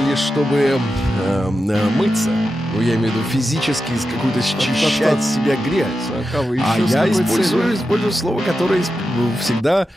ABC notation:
X:1
M:4/4
L:1/16
Q:"Swing" 1/4=100
K:Em
V:1 name="Distorted electric guitar" clef=bass
[D,A,D]4 [B,,F,B,]4 [E,,B,,]2 z [A,,E,A,]4- [A,,E,A,] | [E,,B,,E,]3 [E,,B,,] [B,,F,] [E,,B,,]2 [C,G,C]2 [E,,B,,E,]2 [G,,D,G,]3 [D,A,D]2- | [D,A,D]4 [B,,F,B,]4 [E,,B,,]2 z [A,,E,A,]4- [A,,E,A,] | [E,,B,,E,]3 [E,,B,,] [B,,F,] [E,,B,,]2 [C,G,C]2 [E,,B,,E,]2 [G,,D,G,]3 [D,A,D]2 |]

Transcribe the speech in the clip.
лишь чтобы э, э, мыться. Ну, я имею в виду физически с какую-то счищать так. с себя грязь. Так, а вы А еще с я использую, целью? использую слово, которое исп- ну, всегда,